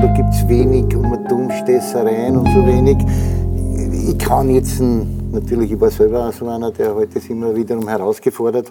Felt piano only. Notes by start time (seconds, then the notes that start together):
Already playing: G#3
0.59 F4 G4 G#4
1.04 G#5
1.26 G5
1.50 E5
1.73 F5
2.28 F2
2.35 C3
2.41 G#3
2.48 F4
2.54 G3
2.61 C5